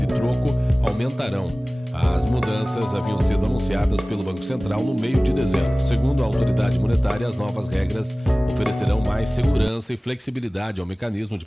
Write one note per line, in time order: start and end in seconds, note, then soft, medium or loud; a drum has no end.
0.00 0.11 C3 medium
0.00 0.10 C4 medium
0.00 0.10 A4 medium
0.00 0.11 A#4 medium
0.00 0.10 D5 medium
0.00 0.11 E5 medium
0.00 0.10 F#5 medium
0.08 0.77 B1 loud
0.08 1.16 B2 medium
0.08 1.17 B3 medium
0.08 1.17 A4 medium
0.08 1.18 C#5 medium
0.08 closed hi-hat medium
0.12 1.18 D#5 medium
0.33 closed hi-hat soft
0.48 closed hi-hat medium
0.70 kick medium
0.70 closed hi-hat medium
0.87 cross-stick loud
0.87 closed hi-hat medium
1.10 closed hi-hat medium
1.25 closed hi-hat medium
1.49 1.63 C#2 medium
1.49 closed hi-hat soft
1.67 closed hi-hat medium
1.87 closed hi-hat medium
2.02 2.37 C#2 medium
2.02 2.83 B2 medium
2.02 2.83 B3 medium
2.02 2.84 A4 medium
2.02 2.43 C#5 medium
2.02 2.13 F5 medium
2.02 kick medium
2.02 closed hi-hat medium
2.13 2.47 F#5 medium
2.27 closed hi-hat soft
2.43 2.65 A5 medium
2.43 2.65 F#6 medium
2.43 cross-stick loud
2.43 closed hi-hat medium
2.66 2.81 F#5 medium
2.66 2.81 D#6 medium
2.66 closed hi-hat medium
2.81 3.04 D#5 medium
2.81 3.03 B5 medium
2.81 closed hi-hat medium
3.05 3.42 C#5 medium
3.05 3.42 A5 medium
3.05 closed hi-hat medium
3.19 3.89 F#1 loud
3.19 4.27 F#3 medium
3.19 4.28 C#4 medium
3.19 4.28 G#4 medium
3.19 4.29 A4 medium
3.19 4.29 E5 medium
3.19 kick loud
3.19 closed hi-hat medium
3.45 closed hi-hat soft
3.60 closed hi-hat medium
3.81 kick medium
3.81 closed hi-hat medium
3.99 cross-stick loud
3.99 closed hi-hat medium
4.21 closed hi-hat medium
4.37 closed hi-hat medium
4.60 4.74 G#1 medium
4.60 4.75 C#4 medium
4.60 closed hi-hat soft
4.76 4.99 D#4 medium
4.76 closed hi-hat medium
4.98 5.14 E4 medium
4.98 closed hi-hat medium
5.14 5.49 G#1 medium
5.14 5.53 F#3 medium
5.14 5.54 C#4 medium
5.14 5.38 F#4 medium
5.14 5.54 G#4 medium
5.14 5.55 A4 medium
5.14 5.55 E5 medium
5.14 kick loud
5.14 closed hi-hat medium
5.38 5.75 G#4 medium
5.38 closed hi-hat medium
5.53 6.23 C2 loud
5.53 6.19 C3 medium
5.53 6.19 C4 medium
5.53 6.20 A#4 medium
5.53 6.20 D5 medium
5.53 5.63 D#5 medium
5.53 cross-stick loud
5.53 closed hi-hat medium
5.64 6.24 E5 loud
5.79 closed hi-hat medium
5.93 closed hi-hat medium
6.19 closed hi-hat medium
6.31 7.01 B1 loud
6.31 7.40 B2 medium
6.31 7.40 B3 medium
6.31 7.40 A4 medium
6.31 7.41 C#5 medium
6.31 6.41 D5 medium
6.31 closed hi-hat medium
6.41 7.45 D#5 medium
6.57 closed hi-hat soft
6.71 closed hi-hat medium
6.93 kick medium
6.93 closed hi-hat medium
7.10 cross-stick loud
7.10 closed hi-hat medium
7.33 closed hi-hat medium
7.48 closed hi-hat medium
7.72 7.86 C#2 medium
7.72 closed hi-hat soft
7.90 closed hi-hat medium
8.10 closed hi-hat medium
8.26 8.61 C#2 medium
8.26 9.06 B2 medium
8.26 9.06 B3 medium
8.26 9.07 A4 medium
8.26 9.07 C#5 medium
8.26 9.05 D#5 medium
8.26 8.64 A5 medium
8.26 kick loud
8.26 closed hi-hat medium
8.50 closed hi-hat medium
8.66 9.02 F#5 medium
8.66 cross-stick loud
8.66 closed hi-hat medium
8.87 9.02 E2 medium
8.87 kick medium
8.87 closed hi-hat soft
9.05 9.39 E1 medium
9.05 9.42 D#5 medium
9.05 closed hi-hat medium
9.31 closed hi-hat medium
9.43 9.68 F#1 loud
9.43 9.68 F#3 medium
9.43 9.68 C#4 medium
9.43 9.68 G#4 medium
9.43 9.68 A4 medium
9.43 9.68 E5 medium
9.43 kick loud
9.43 closed hi-hat medium